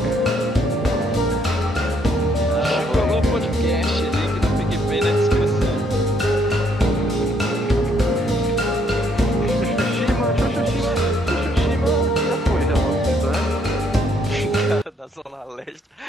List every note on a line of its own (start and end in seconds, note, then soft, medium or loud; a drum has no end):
0.00 0.13 A#1 medium
0.00 2.04 A#2 medium
0.00 0.85 G#3 medium
0.00 1.44 G#3 medium
0.00 0.85 A#3 medium
0.00 0.55 D4 medium
0.00 0.86 D4 medium
0.00 0.25 F4 medium
0.00 0.87 F4 medium
0.00 0.39 G#4 medium
0.00 2.06 A#4 medium
0.00 4.38 A#4 medium
0.00 0.57 C5 loud
0.00 1.99 F5 medium
0.00 6.78 G5 medium
0.00 4.38 D6 medium
0.12 shaker medium
0.26 0.50 A#2 loud
0.26 0.84 F4 medium
0.26 cross-stick medium
0.26 closed hi-hat medium
0.26 shaker medium
0.40 shaker medium
0.55 0.91 A#2 medium
0.55 1.15 D4 medium
0.55 0.85 D5 loud
0.55 kick loud
0.55 closed hi-hat medium
0.55 shaker medium
0.70 shaker medium
0.85 1.57 G#3 medium
0.85 1.57 A#3 medium
0.85 1.58 D4 medium
0.85 1.74 F4 medium
0.85 1.58 F4 medium
0.85 0.93 B4 medium
0.85 1.14 D5 loud
0.85 kick medium
0.85 closed hi-hat medium
0.85 shaker medium
0.94 1.62 C5 medium
1.02 shaker soft
1.14 1.39 A#1 loud
1.14 2.05 D4 medium
1.14 1.71 A#4 loud
1.14 closed hi-hat medium
1.14 shaker medium
1.30 shaker medium
1.44 1.69 F1 loud
1.44 2.11 G#3 medium
1.44 cross-stick loud
1.44 closed hi-hat medium
1.44 shaker medium
1.61 shaker medium
1.75 1.99 D2 loud
1.75 2.05 F4 medium
1.75 cross-stick medium
1.75 closed hi-hat soft
1.75 shaker soft
1.90 shaker medium
2.04 2.52 D#2 loud
2.04 5.55 D#3 medium
2.04 2.76 G3 medium
2.04 2.76 A#3 medium
2.04 2.77 D4 medium
2.04 2.64 D4 medium
2.04 2.77 D#4 medium
2.04 2.32 A#4 medium
2.04 2.78 A#4 medium
2.04 kick loud
2.04 closed hi-hat medium
2.04 shaker medium
2.19 shaker medium
2.34 3.84 G3 medium
2.34 2.90 D5 loud
2.34 closed hi-hat medium
2.34 shaker medium
2.51 shaker medium
2.63 2.88 D#3 loud
2.63 2.78 C4 medium
2.63 cross-stick medium
2.63 closed hi-hat medium
2.63 shaker medium
2.79 shaker medium
2.94 3.30 D#2 loud
2.94 3.53 A#3 medium
2.94 3.22 D#5 loud
2.94 kick loud
2.94 closed hi-hat medium
2.94 shaker medium
3.09 shaker medium
3.22 3.95 G3 medium
3.22 3.95 A#3 medium
3.22 3.96 D4 medium
3.22 4.12 D4 medium
3.22 3.96 D#4 medium
3.22 3.96 A#4 medium
3.22 3.52 C5 medium
3.22 kick medium
3.22 closed hi-hat medium
3.22 shaker medium
3.40 shaker medium
3.53 4.01 D#2 medium
3.53 4.49 A#3 medium
3.53 4.10 A#4 medium
3.53 closed hi-hat medium
3.53 shaker medium
3.68 shaker medium
3.83 7.11 G3 medium
3.83 cross-stick loud
3.83 closed hi-hat medium
3.83 shaker medium
3.99 shaker medium
4.12 4.37 G1 loud
4.12 4.43 D4 medium
4.12 cross-stick medium
4.12 closed hi-hat soft
4.12 shaker soft
4.27 shaker medium
4.42 4.91 G#1 loud
4.42 5.15 G#3 medium
4.42 5.15 C4 medium
4.42 5.15 D#4 medium
4.42 5.02 D#4 medium
4.42 6.79 C5 medium
4.42 5.16 C5 loud
4.42 5.16 G5 medium
4.42 6.79 D#6 medium
4.42 kick loud
4.42 closed hi-hat medium
4.42 shaker medium
4.56 shaker medium
4.71 5.64 G#4 loud
4.71 closed hi-hat medium
4.71 shaker medium
4.87 shaker medium
5.01 5.27 G#2 loud
5.01 5.61 D#4 medium
5.01 cross-stick medium
5.01 closed hi-hat medium
5.01 shaker medium
5.16 shaker medium
5.31 5.68 G#2 medium
5.31 5.92 C4 medium
5.31 kick loud
5.31 cross-stick loud
5.31 closed hi-hat medium
5.31 shaker medium
5.46 shaker medium
5.61 6.34 G#3 medium
5.61 6.34 C4 medium
5.61 6.51 D#4 medium
5.61 6.34 D#4 medium
5.61 6.35 G4 medium
5.61 5.95 C5 loud
5.61 6.35 C5 medium
5.61 kick medium
5.61 closed hi-hat medium
5.61 shaker medium
5.78 shaker soft
5.90 6.16 G#1 medium
5.90 6.88 C4 medium
5.90 6.22 A#4 loud
5.90 closed hi-hat medium
5.90 shaker medium
6.06 shaker medium
6.19 6.46 G1 medium
6.19 6.64 G#4 medium
6.19 cross-stick loud
6.19 closed hi-hat medium
6.19 shaker medium
6.36 shaker soft
6.50 6.76 G#1 medium
6.50 6.82 D#4 medium
6.50 cross-stick medium
6.50 closed hi-hat soft
6.50 shaker soft
6.65 shaker medium
6.80 7.42 A#1 loud
6.80 9.18 A#2 medium
6.80 7.53 G#3 medium
6.80 7.53 A#3 medium
6.80 7.54 D4 medium
6.80 7.39 D4 medium
6.80 7.54 F4 medium
6.80 13.91 A#4 medium
6.80 7.54 A#4 loud
6.80 11.53 F5 medium
6.80 13.91 D6 medium
6.80 kick loud
6.80 closed hi-hat medium
6.80 shaker medium
6.94 shaker medium
7.09 8.58 F3 medium
7.09 8.01 G#4 medium
7.09 closed hi-hat medium
7.09 shaker medium
7.26 shaker medium
7.40 7.65 A#2 loud
7.40 8.00 D4 medium
7.40 cross-stick medium
7.40 closed hi-hat medium
7.40 shaker medium
7.54 shaker medium
7.70 8.06 A#1 loud
7.70 8.28 G#3 medium
7.70 kick loud
7.70 closed hi-hat medium
7.70 shaker medium
7.84 shaker medium
7.99 8.72 G#3 medium
7.99 8.72 A#3 medium
7.99 8.90 D4 medium
7.99 8.73 D4 medium
7.99 8.73 F4 medium
7.99 8.73 A#4 medium
7.99 8.30 C5 medium
7.99 kick medium
7.99 closed hi-hat medium
7.99 shaker medium
8.16 shaker medium
8.28 8.77 A#1 medium
8.28 10.07 G#3 medium
8.28 8.58 A#4 medium
8.28 closed hi-hat medium
8.28 shaker medium
8.43 shaker medium
8.57 9.48 F3 medium
8.57 9.02 G#4 medium
8.57 cross-stick medium
8.57 closed hi-hat medium
8.57 shaker medium
8.74 shaker medium
8.88 9.13 G#1 loud
8.88 9.19 D4 medium
8.88 cross-stick medium
8.88 closed hi-hat soft
8.88 shaker soft
9.03 shaker medium
9.18 9.67 A#1 loud
9.18 11.57 A#2 medium
9.18 9.91 G#3 medium
9.18 9.92 A#3 medium
9.18 9.78 D4 medium
9.18 9.92 D4 medium
9.18 9.92 F4 medium
9.18 9.50 G#4 loud
9.18 9.92 A#4 medium
9.18 kick loud
9.18 closed hi-hat medium
9.18 shaker medium
9.32 shaker medium
9.48 10.96 F3 medium
9.48 9.73 C5 loud
9.48 closed hi-hat medium
9.48 shaker medium
9.64 shaker medium
9.72 9.82 D5 medium
9.78 10.03 A#2 loud
9.78 10.38 D4 medium
9.78 9.91 C5 medium
9.78 cross-stick medium
9.78 closed hi-hat medium
9.78 shaker medium
9.89 10.00 A#4 medium
9.89 shaker medium
9.98 10.10 C5 medium
10.08 10.44 A#2 loud
10.08 10.66 G#3 medium
10.08 10.38 D5 loud
10.08 kick loud
10.08 closed hi-hat medium
10.08 shaker medium
10.23 shaker medium
10.36 11.09 G#3 medium
10.36 11.09 A#3 medium
10.36 11.10 D4 medium
10.36 11.27 D4 medium
10.36 11.10 F4 medium
10.36 11.11 A#4 medium
10.36 10.69 D5 loud
10.36 kick medium
10.36 closed hi-hat medium
10.36 shaker medium
10.54 shaker medium
10.66 10.92 A#1 loud
10.66 11.63 G#3 medium
10.66 11.27 A#4 loud
10.66 closed hi-hat medium
10.66 shaker medium
10.82 shaker medium
10.96 11.21 F1 loud
10.96 11.63 F3 medium
10.96 cross-stick medium
10.96 closed hi-hat medium
10.96 shaker medium
11.13 shaker medium
11.27 11.51 D2 loud
11.27 11.57 D4 medium
11.27 cross-stick loud
11.27 closed hi-hat soft
11.27 shaker soft
11.42 shaker medium
11.56 12.05 D#2 loud
11.56 14.82 D#3 medium
11.56 12.29 G3 medium
11.56 12.29 A#3 medium
11.56 12.29 D4 medium
11.56 12.16 D4 medium
11.56 12.30 D#4 medium
11.56 12.30 A#4 loud
11.56 13.93 D5 medium
11.56 14.82 G5 medium
11.56 kick loud
11.56 closed hi-hat medium
11.56 shaker medium
11.71 shaker medium
11.86 13.35 G3 medium
11.86 12.72 A#4 loud
11.86 closed hi-hat medium
11.86 shaker medium
12.02 shaker medium
12.15 12.40 D#3 loud
12.15 12.75 D4 medium
12.15 cross-stick medium
12.15 closed hi-hat medium
12.15 shaker medium
12.31 shaker medium
12.45 12.82 D#2 loud
12.45 13.04 A#3 medium
12.45 kick loud
12.45 closed hi-hat medium
12.45 shaker medium
12.61 shaker medium
12.74 13.47 G3 medium
12.74 13.48 A#3 medium
12.74 13.48 D4 medium
12.74 13.63 D4 medium
12.74 13.48 D#4 medium
12.74 12.83 A4 medium
12.74 13.08 D5 loud
12.74 kick medium
12.74 closed hi-hat medium
12.74 shaker medium
12.83 13.51 A#4 medium
12.91 shaker medium
13.04 13.53 D#2 loud
13.04 14.01 A#3 medium
13.04 13.36 C5 loud
13.04 closed hi-hat medium
13.04 shaker medium
13.20 shaker medium
13.33 14.82 G3 medium
13.33 13.77 A#4 medium
13.33 cross-stick medium
13.33 closed hi-hat medium
13.33 shaker medium
13.50 shaker medium
13.64 13.89 G1 loud
13.64 13.94 D4 medium
13.64 cross-stick medium
13.64 closed hi-hat soft
13.64 shaker soft
13.80 shaker medium
13.93 14.42 G#1 loud
13.93 14.82 G#2 medium
13.93 14.66 G#3 medium
13.93 14.66 C4 medium
13.93 14.67 D#4 medium
13.93 14.52 D#4 medium
13.93 14.67 C5 loud
13.93 14.67 G5 medium
13.93 kick loud
13.93 closed hi-hat medium
13.93 shaker medium
13.97 14.82 C5 medium
14.08 shaker medium
14.24 closed hi-hat medium
14.24 shaker medium
14.29 14.82 G#4 loud
14.40 shaker medium
14.53 14.78 G#2 loud
14.53 14.82 D#4 medium
14.53 cross-stick medium
14.53 closed hi-hat medium
14.53 shaker medium
14.69 shaker medium